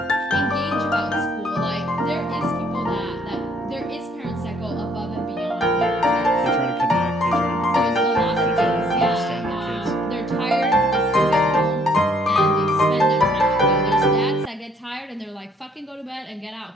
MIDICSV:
0, 0, Header, 1, 2, 480
1, 0, Start_track
1, 0, Key_signature, -2, "major"
1, 0, Tempo, 416956
1, 374, Time_signature, 3, 2, 24, 8
1, 2297, Tempo, 451128
1, 6137, Tempo, 435098
1, 7577, Tempo, 419287
1, 10937, Tempo, 435414
1, 11897, Tempo, 414651
1, 16225, End_track
2, 0, Start_track
2, 0, Title_t, "Grand piano"
2, 0, Program_c, 0, 0
2, 0, Note_on_c, 0, 60, 47
2, 0, Note_on_c, 0, 65, 51
2, 0, Note_on_c, 0, 89, 100
2, 111, Note_on_c, 0, 93, 103
2, 119, Note_on_c, 0, 81, 77
2, 125, Note_off_c, 0, 89, 0
2, 322, Note_off_c, 0, 60, 0
2, 324, Note_off_c, 0, 65, 0
2, 347, Note_off_c, 0, 81, 0
2, 354, Note_on_c, 0, 91, 102
2, 361, Note_off_c, 0, 93, 0
2, 371, Note_on_c, 0, 79, 75
2, 372, Note_on_c, 0, 43, 61
2, 376, Note_on_c, 0, 31, 55
2, 561, Control_c, 0, 64, 127
2, 581, Note_on_c, 0, 86, 84
2, 589, Note_off_c, 0, 79, 0
2, 594, Note_on_c, 0, 74, 67
2, 597, Note_off_c, 0, 91, 0
2, 821, Note_off_c, 0, 74, 0
2, 823, Note_on_c, 0, 87, 76
2, 829, Note_off_c, 0, 43, 0
2, 831, Note_off_c, 0, 31, 0
2, 832, Note_off_c, 0, 86, 0
2, 833, Note_on_c, 0, 58, 45
2, 833, Note_on_c, 0, 75, 63
2, 840, Note_on_c, 0, 63, 49
2, 1057, Note_on_c, 0, 89, 90
2, 1063, Note_on_c, 0, 77, 68
2, 1064, Note_off_c, 0, 75, 0
2, 1076, Note_off_c, 0, 87, 0
2, 1282, Note_off_c, 0, 58, 0
2, 1285, Note_off_c, 0, 63, 0
2, 1286, Note_on_c, 0, 91, 87
2, 1302, Note_on_c, 0, 79, 67
2, 1304, Note_off_c, 0, 77, 0
2, 1310, Note_on_c, 0, 63, 49
2, 1311, Note_on_c, 0, 58, 42
2, 1319, Note_off_c, 0, 89, 0
2, 1347, Control_c, 0, 64, 0
2, 1653, Note_off_c, 0, 79, 0
2, 1670, Note_on_c, 0, 87, 75
2, 1672, Note_off_c, 0, 91, 0
2, 1755, Note_off_c, 0, 63, 0
2, 1756, Note_off_c, 0, 58, 0
2, 1791, Note_on_c, 0, 86, 80
2, 1800, Note_off_c, 0, 87, 0
2, 1803, Note_on_c, 0, 41, 55
2, 1804, Note_on_c, 0, 29, 50
2, 1804, Note_on_c, 0, 74, 62
2, 2053, Control_c, 0, 64, 127
2, 2144, Note_off_c, 0, 74, 0
2, 2162, Note_on_c, 0, 84, 77
2, 2163, Note_off_c, 0, 86, 0
2, 2278, Note_off_c, 0, 41, 0
2, 2279, Note_off_c, 0, 29, 0
2, 2279, Note_on_c, 0, 82, 70
2, 2292, Note_off_c, 0, 84, 0
2, 2293, Note_on_c, 0, 58, 42
2, 2298, Note_on_c, 0, 70, 56
2, 2303, Note_on_c, 0, 62, 41
2, 2310, Note_on_c, 0, 65, 44
2, 2624, Note_off_c, 0, 70, 0
2, 2637, Note_on_c, 0, 84, 67
2, 2639, Note_off_c, 0, 82, 0
2, 2723, Note_off_c, 0, 58, 0
2, 2728, Note_off_c, 0, 62, 0
2, 2731, Note_off_c, 0, 65, 0
2, 2737, Note_on_c, 0, 86, 76
2, 2753, Note_on_c, 0, 41, 55
2, 2754, Note_on_c, 0, 29, 44
2, 2756, Note_on_c, 0, 57, 39
2, 2757, Note_on_c, 0, 74, 57
2, 2762, Note_off_c, 0, 84, 0
2, 2767, Note_on_c, 0, 63, 39
2, 2771, Note_on_c, 0, 65, 38
2, 2784, Control_c, 0, 64, 0
2, 2987, Control_c, 0, 64, 127
2, 3094, Note_off_c, 0, 74, 0
2, 3097, Note_on_c, 0, 84, 67
2, 3110, Note_off_c, 0, 86, 0
2, 3194, Note_off_c, 0, 57, 0
2, 3199, Note_off_c, 0, 63, 0
2, 3201, Note_off_c, 0, 65, 0
2, 3210, Note_on_c, 0, 82, 65
2, 3220, Note_off_c, 0, 41, 0
2, 3221, Note_off_c, 0, 29, 0
2, 3223, Note_on_c, 0, 70, 53
2, 3224, Note_on_c, 0, 22, 44
2, 3228, Note_off_c, 0, 84, 0
2, 3229, Note_on_c, 0, 34, 50
2, 3259, Control_c, 0, 64, 0
2, 3489, Control_c, 0, 64, 127
2, 3699, Note_off_c, 0, 22, 0
2, 3702, Note_off_c, 0, 34, 0
2, 3708, Note_on_c, 0, 58, 37
2, 3711, Note_on_c, 0, 62, 38
2, 3723, Note_on_c, 0, 65, 44
2, 4170, Note_off_c, 0, 58, 0
2, 4172, Note_off_c, 0, 62, 0
2, 4178, Note_off_c, 0, 65, 0
2, 4220, Note_on_c, 0, 58, 37
2, 4222, Note_on_c, 0, 62, 37
2, 4224, Note_on_c, 0, 65, 43
2, 4234, Control_c, 0, 64, 0
2, 4657, Note_off_c, 0, 58, 0
2, 4658, Note_off_c, 0, 62, 0
2, 4659, Note_off_c, 0, 65, 0
2, 4690, Note_on_c, 0, 41, 51
2, 4694, Note_on_c, 0, 29, 44
2, 4952, Control_c, 0, 64, 127
2, 5152, Note_off_c, 0, 41, 0
2, 5154, Note_off_c, 0, 29, 0
2, 5177, Note_on_c, 0, 62, 39
2, 5178, Note_on_c, 0, 58, 38
2, 5184, Note_on_c, 0, 65, 42
2, 5612, Note_off_c, 0, 58, 0
2, 5612, Note_off_c, 0, 62, 0
2, 5615, Note_off_c, 0, 65, 0
2, 5663, Control_c, 0, 64, 0
2, 5663, Note_on_c, 0, 58, 38
2, 5669, Note_on_c, 0, 62, 38
2, 5674, Note_on_c, 0, 65, 43
2, 5847, Note_off_c, 0, 70, 0
2, 5884, Note_off_c, 0, 82, 0
2, 5886, Note_on_c, 0, 75, 76
2, 6014, Note_off_c, 0, 75, 0
2, 6030, Note_on_c, 0, 77, 58
2, 6101, Note_off_c, 0, 58, 0
2, 6104, Note_off_c, 0, 62, 0
2, 6106, Note_off_c, 0, 65, 0
2, 6141, Note_on_c, 0, 79, 104
2, 6142, Note_off_c, 0, 77, 0
2, 6152, Note_on_c, 0, 34, 66
2, 6152, Note_on_c, 0, 70, 84
2, 6326, Control_c, 0, 64, 127
2, 6365, Note_off_c, 0, 70, 0
2, 6366, Note_on_c, 0, 77, 91
2, 6375, Note_off_c, 0, 79, 0
2, 6381, Note_on_c, 0, 69, 70
2, 6599, Note_off_c, 0, 69, 0
2, 6603, Note_on_c, 0, 82, 111
2, 6605, Note_off_c, 0, 34, 0
2, 6608, Note_off_c, 0, 77, 0
2, 6618, Note_on_c, 0, 74, 80
2, 6620, Note_on_c, 0, 58, 53
2, 6628, Note_on_c, 0, 65, 56
2, 6629, Note_on_c, 0, 62, 54
2, 6839, Note_off_c, 0, 74, 0
2, 6848, Note_off_c, 0, 82, 0
2, 6848, Note_on_c, 0, 81, 104
2, 6862, Note_on_c, 0, 72, 78
2, 7057, Note_off_c, 0, 58, 0
2, 7062, Note_off_c, 0, 62, 0
2, 7062, Note_off_c, 0, 65, 0
2, 7082, Note_on_c, 0, 79, 100
2, 7085, Note_off_c, 0, 72, 0
2, 7095, Note_off_c, 0, 81, 0
2, 7101, Note_on_c, 0, 70, 74
2, 7103, Note_on_c, 0, 58, 51
2, 7106, Note_on_c, 0, 65, 56
2, 7108, Note_on_c, 0, 62, 51
2, 7114, Control_c, 0, 64, 0
2, 7438, Note_off_c, 0, 70, 0
2, 7453, Note_off_c, 0, 79, 0
2, 7453, Note_on_c, 0, 81, 96
2, 7536, Note_off_c, 0, 58, 0
2, 7537, Note_off_c, 0, 65, 0
2, 7538, Note_off_c, 0, 62, 0
2, 7566, Note_on_c, 0, 82, 101
2, 7569, Note_on_c, 0, 74, 81
2, 7573, Note_off_c, 0, 81, 0
2, 7577, Note_on_c, 0, 41, 72
2, 7790, Control_c, 0, 64, 127
2, 7903, Note_off_c, 0, 74, 0
2, 7920, Note_on_c, 0, 84, 101
2, 7926, Note_off_c, 0, 82, 0
2, 8037, Note_off_c, 0, 41, 0
2, 8040, Note_on_c, 0, 86, 106
2, 8046, Note_off_c, 0, 84, 0
2, 8054, Note_on_c, 0, 77, 84
2, 8057, Note_on_c, 0, 58, 54
2, 8060, Note_on_c, 0, 62, 51
2, 8066, Note_on_c, 0, 65, 53
2, 8393, Note_off_c, 0, 77, 0
2, 8409, Note_on_c, 0, 84, 96
2, 8412, Note_off_c, 0, 86, 0
2, 8499, Note_off_c, 0, 58, 0
2, 8501, Note_off_c, 0, 62, 0
2, 8504, Note_off_c, 0, 65, 0
2, 8531, Note_on_c, 0, 82, 109
2, 8538, Note_off_c, 0, 84, 0
2, 8548, Note_on_c, 0, 74, 86
2, 8549, Note_on_c, 0, 58, 52
2, 8556, Note_on_c, 0, 62, 51
2, 8557, Control_c, 0, 64, 0
2, 8560, Note_on_c, 0, 65, 58
2, 8772, Note_off_c, 0, 74, 0
2, 8775, Note_on_c, 0, 79, 108
2, 8780, Note_off_c, 0, 82, 0
2, 8781, Note_on_c, 0, 70, 81
2, 8980, Note_off_c, 0, 58, 0
2, 8983, Note_off_c, 0, 62, 0
2, 8985, Note_off_c, 0, 65, 0
2, 8997, Note_on_c, 0, 81, 92
2, 9003, Note_off_c, 0, 70, 0
2, 9013, Note_on_c, 0, 33, 68
2, 9013, Note_on_c, 0, 72, 74
2, 9017, Note_off_c, 0, 79, 0
2, 9240, Note_off_c, 0, 72, 0
2, 9243, Control_c, 0, 64, 127
2, 9244, Note_on_c, 0, 79, 93
2, 9249, Note_off_c, 0, 81, 0
2, 9257, Note_on_c, 0, 70, 75
2, 9488, Note_off_c, 0, 33, 0
2, 9488, Note_off_c, 0, 70, 0
2, 9488, Note_on_c, 0, 77, 101
2, 9498, Note_off_c, 0, 79, 0
2, 9502, Note_on_c, 0, 69, 74
2, 9506, Note_on_c, 0, 53, 52
2, 9512, Note_on_c, 0, 65, 56
2, 9513, Note_on_c, 0, 60, 53
2, 9843, Note_off_c, 0, 69, 0
2, 9860, Note_on_c, 0, 79, 96
2, 9861, Note_off_c, 0, 77, 0
2, 9945, Note_off_c, 0, 53, 0
2, 9948, Note_off_c, 0, 65, 0
2, 9949, Note_off_c, 0, 60, 0
2, 9985, Note_on_c, 0, 77, 92
2, 9986, Note_off_c, 0, 79, 0
2, 9998, Note_on_c, 0, 69, 72
2, 10003, Note_on_c, 0, 53, 53
2, 10004, Note_on_c, 0, 60, 50
2, 10008, Control_c, 0, 64, 0
2, 10013, Note_on_c, 0, 65, 55
2, 10422, Note_off_c, 0, 53, 0
2, 10423, Note_off_c, 0, 60, 0
2, 10427, Note_off_c, 0, 65, 0
2, 10475, Note_on_c, 0, 34, 67
2, 10647, Control_c, 0, 64, 127
2, 10930, Note_off_c, 0, 34, 0
2, 10945, Note_on_c, 0, 53, 52
2, 10949, Note_on_c, 0, 58, 54
2, 10960, Note_on_c, 0, 62, 60
2, 11386, Note_off_c, 0, 69, 0
2, 11387, Note_off_c, 0, 53, 0
2, 11389, Note_off_c, 0, 58, 0
2, 11395, Note_off_c, 0, 62, 0
2, 11424, Note_off_c, 0, 77, 0
2, 11441, Control_c, 0, 64, 0
2, 11443, Note_on_c, 0, 53, 53
2, 11443, Note_on_c, 0, 58, 53
2, 11454, Note_on_c, 0, 62, 57
2, 11671, Note_on_c, 0, 77, 102
2, 11786, Note_off_c, 0, 77, 0
2, 11797, Note_on_c, 0, 79, 95
2, 11862, Note_off_c, 0, 53, 0
2, 11862, Note_off_c, 0, 58, 0
2, 11867, Note_off_c, 0, 62, 0
2, 11900, Note_on_c, 0, 81, 115
2, 11905, Note_off_c, 0, 79, 0
2, 11914, Note_on_c, 0, 72, 85
2, 11922, Note_on_c, 0, 36, 69
2, 12120, Control_c, 0, 64, 127
2, 12128, Note_off_c, 0, 72, 0
2, 12137, Note_off_c, 0, 81, 0
2, 12139, Note_on_c, 0, 79, 98
2, 12161, Note_on_c, 0, 70, 72
2, 12371, Note_off_c, 0, 70, 0
2, 12373, Note_off_c, 0, 36, 0
2, 12376, Note_off_c, 0, 79, 0
2, 12385, Note_on_c, 0, 84, 120
2, 12399, Note_on_c, 0, 75, 91
2, 12400, Note_on_c, 0, 51, 56
2, 12401, Note_on_c, 0, 55, 57
2, 12414, Note_on_c, 0, 67, 60
2, 12602, Note_on_c, 0, 82, 111
2, 12610, Note_off_c, 0, 75, 0
2, 12618, Note_off_c, 0, 84, 0
2, 12618, Note_on_c, 0, 74, 85
2, 12827, Note_off_c, 0, 51, 0
2, 12828, Note_off_c, 0, 55, 0
2, 12834, Note_off_c, 0, 67, 0
2, 12846, Note_off_c, 0, 74, 0
2, 12848, Note_on_c, 0, 81, 103
2, 12855, Note_off_c, 0, 82, 0
2, 12858, Note_on_c, 0, 72, 80
2, 12867, Note_on_c, 0, 51, 56
2, 12869, Note_on_c, 0, 55, 55
2, 12870, Control_c, 0, 64, 0
2, 12878, Note_on_c, 0, 67, 56
2, 13205, Note_off_c, 0, 72, 0
2, 13224, Note_on_c, 0, 82, 101
2, 13226, Note_off_c, 0, 81, 0
2, 13306, Note_off_c, 0, 51, 0
2, 13307, Note_off_c, 0, 55, 0
2, 13312, Note_off_c, 0, 67, 0
2, 13322, Note_on_c, 0, 84, 111
2, 13336, Note_on_c, 0, 75, 87
2, 13343, Note_on_c, 0, 43, 73
2, 13345, Note_off_c, 0, 82, 0
2, 13586, Control_c, 0, 64, 127
2, 13667, Note_off_c, 0, 75, 0
2, 13685, Note_off_c, 0, 84, 0
2, 13686, Note_on_c, 0, 86, 112
2, 13799, Note_on_c, 0, 87, 114
2, 13801, Note_off_c, 0, 43, 0
2, 13812, Note_off_c, 0, 86, 0
2, 13815, Note_on_c, 0, 51, 55
2, 13821, Note_on_c, 0, 79, 90
2, 13825, Note_on_c, 0, 67, 62
2, 13827, Note_on_c, 0, 55, 58
2, 14160, Note_off_c, 0, 79, 0
2, 14170, Note_on_c, 0, 86, 106
2, 14175, Note_off_c, 0, 87, 0
2, 14262, Note_off_c, 0, 51, 0
2, 14267, Note_off_c, 0, 55, 0
2, 14267, Note_off_c, 0, 67, 0
2, 14299, Note_on_c, 0, 84, 111
2, 14302, Note_off_c, 0, 86, 0
2, 14308, Note_on_c, 0, 75, 88
2, 14311, Note_on_c, 0, 51, 56
2, 14313, Note_on_c, 0, 55, 56
2, 14318, Note_on_c, 0, 67, 61
2, 14322, Control_c, 0, 64, 0
2, 14540, Note_off_c, 0, 75, 0
2, 14543, Note_on_c, 0, 81, 114
2, 14553, Note_off_c, 0, 84, 0
2, 14556, Note_on_c, 0, 72, 87
2, 14753, Note_off_c, 0, 51, 0
2, 14754, Note_off_c, 0, 55, 0
2, 14757, Note_off_c, 0, 67, 0
2, 14779, Note_on_c, 0, 83, 108
2, 14780, Note_off_c, 0, 72, 0
2, 14786, Note_on_c, 0, 74, 79
2, 14790, Note_off_c, 0, 81, 0
2, 14798, Note_on_c, 0, 35, 74
2, 15004, Note_on_c, 0, 81, 108
2, 15008, Note_off_c, 0, 74, 0
2, 15011, Note_on_c, 0, 72, 83
2, 15013, Control_c, 0, 64, 127
2, 15021, Note_off_c, 0, 83, 0
2, 15230, Note_on_c, 0, 79, 108
2, 15238, Note_off_c, 0, 72, 0
2, 15239, Note_on_c, 0, 71, 82
2, 15250, Note_off_c, 0, 35, 0
2, 15250, Note_on_c, 0, 50, 58
2, 15251, Note_off_c, 0, 81, 0
2, 15254, Note_on_c, 0, 67, 61
2, 15257, Note_on_c, 0, 55, 58
2, 15586, Note_off_c, 0, 71, 0
2, 15604, Note_on_c, 0, 81, 103
2, 15607, Note_off_c, 0, 79, 0
2, 15692, Note_off_c, 0, 50, 0
2, 15694, Note_off_c, 0, 67, 0
2, 15695, Note_off_c, 0, 55, 0
2, 15718, Note_on_c, 0, 79, 103
2, 15733, Note_on_c, 0, 71, 80
2, 15735, Note_off_c, 0, 81, 0
2, 15735, Note_on_c, 0, 50, 55
2, 15742, Note_on_c, 0, 55, 58
2, 15744, Note_on_c, 0, 67, 63
2, 15763, Control_c, 0, 64, 0
2, 16166, Note_off_c, 0, 50, 0
2, 16170, Note_off_c, 0, 55, 0
2, 16171, Note_off_c, 0, 67, 0
2, 16225, Note_off_c, 0, 71, 0
2, 16225, Note_off_c, 0, 79, 0
2, 16225, End_track
0, 0, End_of_file